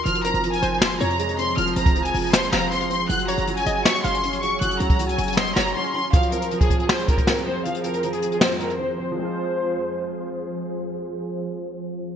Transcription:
<<
  \new Staff \with { instrumentName = "Violin section" } { \time 4/4 \key f \phrygian \tempo 4 = 158 f'''8 bes''8. aes''8 aes''16 c'''8 bes''4 c'''8 | f'''8 bes''8. aes''8 aes''16 c'''8 bes''8 c'''8 c'''8 | ges'''8 bes''8. aes''8 aes''16 des'''8 c'''4 des'''8 | ges'''8 bes''8. aes''8 aes''16 c'''8 bes''8 c'''8 c'''8 |
f''8 bes'8. aes'8 aes'16 c''8 bes'4 c''8 | f''8 bes'8. aes'8 aes'16 c''8 bes'8 c''8 c''8 | c''2. r4 | r1 | }
  \new Staff \with { instrumentName = "Synth pluck" } { \time 4/4 \key f \phrygian r8 bes'4 c''4 des''4. | r2 c''8 f''8 r4 | r8 des''4 ees''4 f''4. | r2 ees''8 des''4. |
r1 | r1 | r1 | r1 | }
  \new Staff \with { instrumentName = "Ambient pad" } { \time 4/4 \key f \phrygian << { <f f'>1~ | <f f'>1 | <ges ges' des''>1~ | <ges ges' des''>1 |
<f, f c''>1~ | <f, f c''>1 | <f f' aes' c''>1~ | <f f' aes' c''>1 | } \\ { aes'1~ | aes'1~ | aes'1~ | aes'1 |
aes'1~ | aes'1 | r1 | r1 | } >> }
  \new Staff \with { instrumentName = "Grand piano" } { \time 4/4 \key f \phrygian f8 c'8 f4. c8 aes8 c'8 | f8 c'8 f4. c'8 c'8 c'8 | ges8 des'8 ges4. des'8 des'8 des'8 | ges8 des'8 ges4. des'8 des'8 des'8 |
f8 c'8 f4. c'8 c'8 c'8 | f8 c'8 f4. c'8 c'8 c'8 | <f aes c' f'>1~ | <f aes c' f'>1 | }
  \new Staff \with { instrumentName = "808-style bass" } { \clef bass \time 4/4 \key f \phrygian f,,8. f,,8. f,,4 f,4. | f,,8 f,,4 f,,4 f,,4. | ges,,8. ges,,8. ges,,8 r8 ges,,4. | ges,,8 des,4 ges,,4 ges,,8 r4 |
r1 | r1 | r1 | r1 | }
  \new DrumStaff \with { instrumentName = "Drums" } \drummode { \time 4/4 hh16 hh16 hh16 hh16 hh16 hh16 hh8 sn16 hh16 hh16 hh16 hh16 hh16 hh8 | hh16 hh16 hh16 <hh bd>16 hh16 hh16 hho8 <hhp sn>16 hh16 sn16 hh16 hh16 hh16 hh8 | hh16 hh16 hh16 hh16 hh16 hh16 hh8 sn16 hh16 hh16 hh16 hh16 hh16 hh8 | hh16 hh16 hh16 <hh bd>16 hh16 hh16 <hh hho>32 hh32 hh32 hh32 sn16 hh16 sn16 hh16 r4 |
<hh bd>16 hh16 hh16 hh16 hh16 <hh bd>16 <hh bd>16 hh16 sn16 hh16 <hh bd>16 <hh bd>16 sn16 hh8. | hh16 hh16 hh16 hh16 hh16 hh16 hh16 hh16 sn16 hh16 hh16 hh16 r4 | r4 r4 r4 r4 | r4 r4 r4 r4 | }
>>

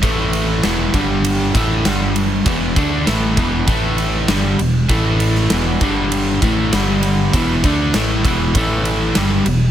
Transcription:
<<
  \new Staff \with { instrumentName = "Overdriven electric guitar" } { \clef bass \time 4/4 \key a \major \tempo 4 = 99 <a, e a>4 <e, b, e>8 <g, d g>4 <a, e a>8 <g, d g>4 | <e, b, e>8 <d a d'>8 <a, e a>8 <e, b, e>8 <a, e a>4 <g, d g>8 <e, b,>8 | <a, e a>4 <e, b, e>8 <g, d g>4 <a, e a>8 <g, d g>4 | <e, b, e>8 <d a d'>8 <a, e a>8 <e, b, e>8 <a, e a>4 <g, d g>8 <e, b,>8 | }
  \new Staff \with { instrumentName = "Fingered electric bass" } { \clef bass \time 4/4 \key a \major a,,4 e,,8 g,,4 a,,8 g,,4 | e,,8 d,8 a,,8 e,,8 a,,4 g,,8 e,,8 | a,,4 e,,8 g,,4 a,,8 g,,4 | e,,8 d,8 a,,8 e,,8 a,,4 g,,8 e,,8 | }
  \new DrumStaff \with { instrumentName = "Drums" } \drummode { \time 4/4 <bd cymr>8 cymr8 <cymr sn>8 <bd cymr>8 cymr8 <bd cymr>8 <cymr sn>8 cymr8 | <bd cymr>8 <bd cymr>8 <cymr sn>8 <bd cymr>8 <bd cymr>8 cymr8 <cymr sn>8 cymr8 | <bd cymr>8 cymr16 sn16 <cymr sn>8 <bd cymr>8 cymr8 <bd cymr>8 <cymr sn>8 cymr8 | <bd cymr>8 <bd cymr>8 <cymr sn>8 <bd cymr>8 <bd cymr>8 cymr8 <cymr sn>8 cymr8 | }
>>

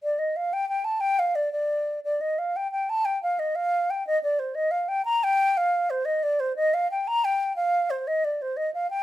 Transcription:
\new Staff \with { instrumentName = "Flute" } { \time 6/8 \key g \minor \tempo 4. = 119 d''8 ees''8 f''8 g''8 g''8 a''8 | g''8 f''8 d''8 d''4. | d''8 ees''8 f''8 g''8 g''8 a''8 | g''8 f''8 ees''8 f''4 g''8 |
ees''8 d''8 c''8 ees''8 f''8 g''8 | bes''8 g''4 f''4 c''8 | ees''8 d''8 c''8 ees''8 f''8 g''8 | bes''8 g''4 f''4 c''8 |
ees''8 d''8 c''8 ees''8 f''8 g''8 | }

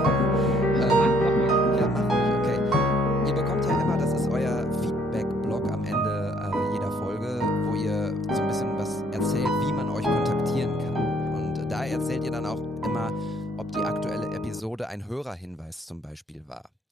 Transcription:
<<
  \new Staff \with { instrumentName = "Grand piano" } { \time 6/8 \key gis \minor \tempo 4. = 66 <cis'' cis'''>4. <ais' ais''>4 <dis'' dis'''>8 | r8 <gis' gis''>4 <cis'' cis'''>4. | <ais' ais''>4. r4. | r8 <dis'' dis'''>4 <b' b''>4. |
<ais' ais''>4. <g' g''>4. | r8 <b' b''>4 <gis' gis''>4. | <g' g''>4. r4. | <b' b''>4. <dis'' dis'''>4. | }
  \new Staff \with { instrumentName = "Grand piano" } { \clef bass \time 6/8 \key gis \minor cis,16 g16 ais16 g16 g'16 g16 ais16 g16 g'16 g16 ais16 g16 | b,,16 gis16 b16 gis16 b16 gis16 cis,16 gis16 ais16 gis16 gis'16 gis16 | <dis,, dis,>16 g16 ais16 g16 g'16 g16 ais16 g16 g'16 g16 ais16 g16 | <gis,, gis,>4. <gis b dis'>4. |
<gis,, gis,>4. <g cis' dis'>4. | <gis,, gis, gis b dis'>4. <e,, e, gis cis'>4. | <dis,, dis,>4. <dis ais dis'>4. | <gis,, gis,>4. <dis gis dis'>4. | }
>>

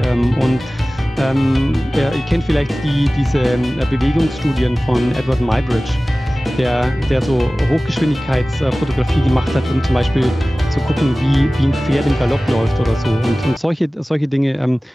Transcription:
<<
  \new Staff \with { instrumentName = "Woodwind section" } { \time 4/4 \key c \lydian \tempo 4 = 159 r1 | r1 | r1 | r1 |
r1 | r1 | r1 | r1 |
<b' d'' g'' d'''>1 | }
  \new Staff \with { instrumentName = "Clean electric guitar" } { \time 4/4 \key c \lydian <c' g'>8. <c' a'>16 <c' g'>8 <d' b'>8 <c' a'>8 <b g'>8 <c' g'>8 <c' a'>8 | <e' b'>8 <b g'>8 <c' g'>8 <a fis'>4 <b g'>8 <c' g'>8 <d' b'>8 | <b g'>8. <c' a'>16 <b g'>8 <d' b'>8 <c' a'>8 <b g'>8 <b g'>8 <c' a'>8 | <e' b'>8 <b g'>8 <b g'>8 <a fis'>4 <b g'>8 <b g'>8 <d' b'>8 |
<c' g'>8. <c' a'>16 <d' b'>8 <c' a'>8 <c' g'>8 <d' b'>4 <e' c''>8 | <c' g'>8. <c' a'>16 <d' b'>8 <c' a'>8 <c' g'>8 <d' b'>8 <c' a'>8 <b g'>8 | <b g'>8. <c' a'>16 <e' b'>8 <c' a'>8 <b g'>8 <d' b'>4 <e' c''>8 | <d' g'>8. <c' a'>16 <d' b'>8 <c' a'>8 <d' g'>8 <d' b'>8 <d' a'>8 <b g'>8 |
<b g'>8 <c' a'>8 <b g'>4. <d' b'>8 <b g'>8 <c' a'>8 | }
  \new Staff \with { instrumentName = "Synth keys" } { \time 4/4 \key c \lydian r1 | r1 | r1 | r1 |
r1 | r1 | <b e' g'>8 r8 <b e' g'>8 r8 <b e' g'>8 r8 <b e' g'>8 r8 | <d' e' a'>8 r8 <d' e' fis'>8 r8 <d' e' a'>8 r8 <d' e' a'>8 r8 |
<d' g' b'>8 r8 <d' g' b'>8 r8 <d' g' a'>8 r8 <d' g' b'>8 r8 | }
  \new Staff \with { instrumentName = "Twelve-string acoustic guitar" } { \time 4/4 \key c \lydian r1 | r1 | r1 | r1 |
r1 | r1 | <e g b e'>8. <g b e'>8. <e g b e'>4 <e g b e'>8. <g b e'>8. | <d a d' e'>8. <a d' e'>8. <d a d' e'>4 <d a d' e'>8. <a d' e'>8. |
<g, d g b d'>8. <g b d'>8. <d g b d'>8. <g b d'>8. <d g b d'>8 <d g b d'>8 | }
  \new Staff \with { instrumentName = "Picked electric bass" } { \clef bass \time 4/4 \key c \lydian a,,8 a,,8 a,,8 a,,8 a,,8 a,8 a,,8 g,,8 | a,,8 a,,8 a,,8 a,,8 a,,8 a,8 a,,8 b,,8 | c,8 c,8 c,8 c,8 c,8 c8 c,8 b,,8 | c,8 c,8 c,8 c,8 c,8 c8 c,8 b,,8 |
c,8 c,8 c,8 c,8 c,8 d,8 c,8 c,8 | c,8 c,8 c,8 c,8 c,8 d,8 c,8 c,8 | e,8 e,8 e,8 e,8 e,8 fis,8 e,8 e,8 | d,8 d,8 d,8 d,8 d,8 e,8 d,8 d,8 |
g,,8 g,,8 g,,8 g,,8 g,,8 g,,8 g,,8 fis,,8 | }
  \new DrumStaff \with { instrumentName = "Drums" } \drummode { \time 4/4 <hh bd>8 <hh bd>8 <hh sn>8 hh8 <hh bd>8 <hh bd>8 <hh sn>8 hho8 | <hh bd>8 <hh bd>8 <hh sn>8 hh8 <hh bd>8 <hh bd sn>8 <hh sn>8 hho8 | <hh bd>8 <hh bd>8 <hh sn>8 hh8 <hh bd>8 <hh bd>8 <hh sn>8 hho8 | <hh bd>8 <hh bd>8 <hh sn>8 hh8 <hh bd>8 <hh bd>8 <hh sn>8 <hho bd>8 |
<cymc bd>8 <hh bd>8 <hh sn>8 hh8 <hh bd>8 <hh bd sn>8 <hh sn>8 <hh bd>8 | <hh bd>8 hh8 <hh sn>8 hh8 <hh bd>8 hh8 <hh sn>8 <hh bd>8 | <hh bd>8 <hh bd>8 <hh sn>8 hh8 <hh bd>8 <hh bd>8 <hh sn>8 <hh bd>8 | <hh bd>8 hh8 <hh sn>8 hh8 <hh bd>8 hh8 sn8 sn16 sn16 |
<cymc bd>8 hh8 <hh sn>8 <hh bd>8 <hh bd>8 hh8 <hh sn>8 hh8 | }
>>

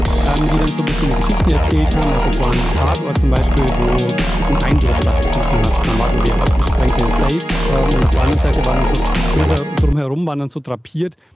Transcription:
<<
  \new Staff \with { instrumentName = "String section" } { \time 4/4 \key ees \minor \tempo 4 = 145 << { bes'1~ | bes'1 | des''1~ | des''1 |
bes'1~ | bes'1 | } \\ { <ees ges bes aes'>1~ | <ees ges bes aes'>1~ | <ees ges bes aes'>1~ | <ees ges bes aes'>1~ |
<ees ges bes aes'>1~ | <ees ges bes aes'>1 | } >> }
  \new Staff \with { instrumentName = "Wobble bass" } { \clef bass \time 4/4 \key ees \minor ees,,4. r8 ees,,8 ees,,4 ees,8~ | ees,8 ees,,4. ees,,8 ees,8 r4 | ees,,4. r8 ees,,8 ees,,4 ees,8~ | ees,8 ees,,4. f,,8. f,,8. ges,,8 |
ees,,4. r8 ees,,8 ees,,4 ees,8~ | ees,8 ees,,4. ees,,8 ees,8 r4 | }
  \new DrumStaff \with { instrumentName = "Drums" } \drummode { \time 4/4 <cymc hh bd>8 hh16 hh16 r16 ss16 hho16 hh16 <hc hh sn>4 hh16 bd16 hh8 | <hh bd>8 hh16 hh16 r16 ss16 hho16 hh16 <hc hh sn>4 hh8 <hh bd>8 | <hh bd>8 hh16 hh16 r16 ss16 hho16 hh16 <hc hh sn>4 hh16 bd16 hh8 | <hh bd>8 hh16 hh16 hh16 ss16 <hho bd>16 hh16 <hc hh sn>4 hh8 <hh bd>8 |
<hh bd>8 hh16 hh16 r16 ss16 hho16 hh16 <hc hh sn>4 hh16 bd16 hh8 | <hh bd>8 hh16 hh16 r16 ss16 hho16 hh16 <hc hh sn>4 hh8 <hh bd>8 | }
>>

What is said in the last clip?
ähm, die dann so ein bisschen die Geschichten erzählt haben. Also es war ein Tatort zum Beispiel, wo ein Einbruch stattgefunden hat. Dann war so der aufgesprengte Safe ähm, und auf der anderen Seite waren dann so drüber, drumherum waren dann so drapiert